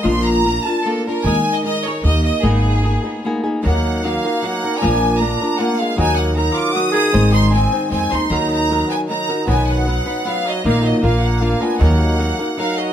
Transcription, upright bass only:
X:1
M:3/4
L:1/8
Q:1/4=153
K:G#m
V:1 name="Upright bass" clef=bass
A,,,4 z2 | D,, z3 D,,2 | G,,,4 z2 | [K:Ebm] E,,4 z2 |
B,,,4 z2 | E,,4 z2 | A,,,4 F,, E,, | E,,4 z2 |
=B,,,4 z2 | B,,,2 B,,,4 | E,,4 z2 |]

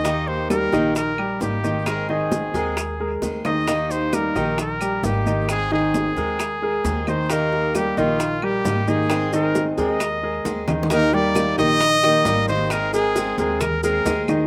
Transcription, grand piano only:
X:1
M:4/4
L:1/8
Q:1/4=133
K:Eb
V:1 name="Grand piano"
[E,Ee]2 [G,GB] [E,Ee]2 [G,GB]2 [E,Ee]- | [E,Ee] [E,Ee]2 [A,AB]2 [A,AB]2 [E,Ee] | [E,Ee]2 [G,GB] [E,Ee]2 [G,GB]2 [E,Ee]- | [E,Ee] [E,Ee]2 [A,AB]2 [A,AB]2 [E,Ee] |
[E,Ee]2 [G,GB] [E,Ee]2 [G,GB]2 [E,Ee]- | [E,Ee] [E,Ee]2 [A,AB]2 [A,AB]2 [E,Ee] | [E,Ee] [G,GB]2 [E,Ee]2 [E,Ee] [G,GB] [E,Ee]- | [E,Ee] [A,AB]2 [A,AB]2 [A,AB]2 [E,Ee] |]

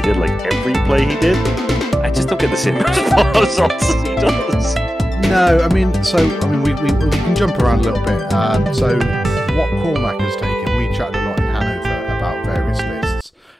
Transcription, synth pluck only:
X:1
M:4/4
L:1/16
Q:1/4=127
K:Gmix
V:1 name="Synth pluck"
z16 | d z2 e z c z d z2 e2 c3 z | d z2 e z c z d z2 e2 z2 e z | z16 |
z16 | z16 | z16 |]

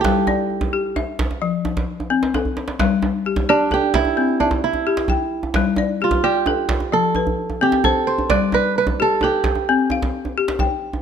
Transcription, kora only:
X:1
M:12/8
L:1/8
Q:3/8=87
K:Gmix
V:1 name="Kora"
G3 z8 z | z3 D G E2 D E4- | E z F G3 A2 z G A c | d B B A G4- G z3 |]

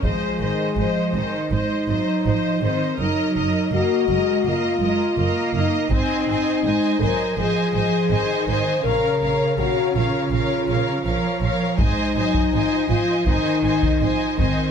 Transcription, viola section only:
X:1
M:4/4
L:1/8
Q:1/4=82
K:Abmix
V:1 name="Viola section"
c c c c c c c c | B B B B B B B B | c c c c c c c c | B B B B B B B B |
c c c c c c c c |]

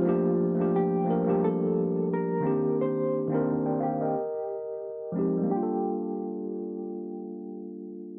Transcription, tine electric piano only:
X:1
M:4/4
L:1/16
Q:"Swing 16ths" 1/4=88
K:Gm
V:1 name="Tine electric piano"
z16 | z4 z [dg] [cf] [Be]2 z6 z | z16 |]
V:2 name="Tine electric piano"
[F,A,B,DG]3 [F,A,B,DG]3 [F,A,B,DB] [F,G,B,DG]6- [F,G,B,DG] [E,B,CDG]2- | [E,B,CDG]3 [E,B,CDB]3 z8 [F,_A,CEG]2 | [G,B,DFA]16 |]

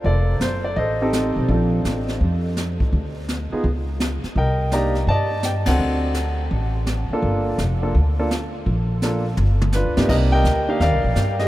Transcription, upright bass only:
X:1
M:4/4
L:1/8
Q:"Swing" 1/4=168
K:Gm
V:1 name="Upright bass" clef=bass
F,,,2 ^F,,,2 A,,,3 =B,,, | B,,,2 A,,,2 F,,3 A,, | D,,3 z ^C,,3 z | C,,4 G,,3 ^C,, |
D,,4 A,,,3 z | G,,,2 F,,,2 D,,4 | B,,,4 G,,,2- (3G,,, D,, G,, | [K:Cm] C,,2 D,,2 (3E,, C,, B,,, G,,2 |]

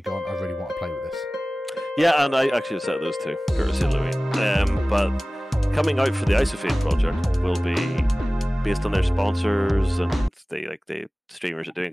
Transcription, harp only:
X:1
M:4/4
L:1/8
Q:1/4=140
K:Cm
V:1 name="Harp"
c d2 c z B c2 | c d2 c z B c2 | z8 | z8 |
z8 | z8 |]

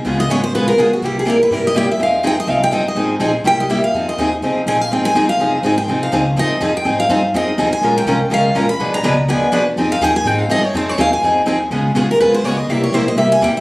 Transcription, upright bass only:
X:1
M:4/4
L:1/8
Q:"Swing" 1/4=247
K:Fm
V:1 name="Upright bass" clef=bass
D,,2 A,,,2 B,,,2 _C,,2 | C,,4 G,,4 | F,,4 C,,2 G,,,2 | A,,,2 B,,,2 C,,4 |
F,,2 E,,2 C,, z B,,,2 | A,,,2 G,,,2 F,,,2 A,,,2 | C,,2 D,,2 E,,2 F,,2 | A,,2 G,,2 F,,2 E,,2 |
B,,,2 C,,2 D,,2 B,,,2 | =B,,,2 D,,2 =D,,2 =E,,2 | F,,2 E,,2 A,,2 G,,2 | F,,2 E,,2 F,,2 E,,2 |
D,,2 _C,,2 E,, z D,,2 | C,,2 B,,,2 C,,2 =E,, z |]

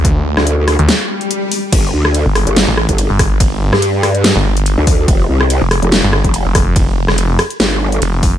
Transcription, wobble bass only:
X:1
M:4/4
L:1/16
Q:"Swing 16ths" 1/4=143
K:Fmix
V:1 name="Wobble bass" clef=bass
z3 D,,4 z8 z | G,,,2 D,,3 z2 G,,,2 z2 G,,,2 z3 | z3 G,,6 z4 D,,3 | F,,,2 C,,3 z2 F,,,2 z2 F,,,2 z3 |
z8 G,,,4 z4 |]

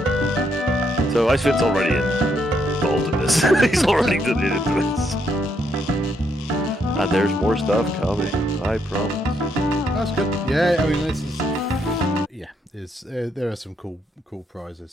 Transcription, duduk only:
X:1
M:4/4
L:1/8
Q:1/4=196
K:G
V:1 name="Duduk"
G,2 B, B,4 z | z B,2 B, G,3 D,- | D,2 D,2 D,2 z2 | z2 G, A, B, E D2 |
B, A, G,2 z4 | z2 G, A, B, E D2 | B, A, F,2 z4 | z2 G, A, B, E D2 |
B, A, G,2 z4 | z2 A, B, C E D2 |]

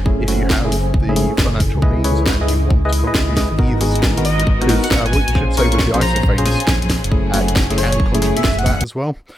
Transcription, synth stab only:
X:1
M:4/4
L:1/16
Q:"Swing 16ths" 1/4=136
K:F#dor
V:1 name="Synth stab"
[A,CEG]2 [A,CEF]3 [A,CEG] z3 [A,CEG] [A,CEG] z4 z | [EGBd]2 [EGBc]3 [EGBd] z3 [EGBd] z [EGBd]3 [EGBd] z | [B,DF^A]2 [B,DFG]3 [B,DFA] z3 [B,DFA] [B,DFA] z4 z | [C^EG^B]2 [CEG^A]3 [CEGB] z3 [CEGB] [CEGB] z4 z |
[A,CEG]2 [A,CEF]3 [A,CEG] z3 [A,CEG] [A,CEG] z4 z |]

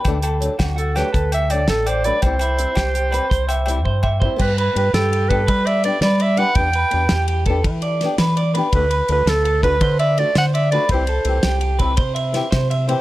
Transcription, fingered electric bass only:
X:1
M:12/8
L:1/8
Q:3/8=111
K:G
V:1 name="Fingered electric bass" clef=bass
D,,3 D,,3 D,,3 A,,,3 | C,,3 C,,3 C,,3 G,,3 | G,,2 G,, G,,3 G,3 G,3 | E,,2 E,, E,,3 E,3 E,3 |
D,,2 D,, D,,3 D,3 D,3 | C,,2 C,, C,,3 C,3 C,3 |]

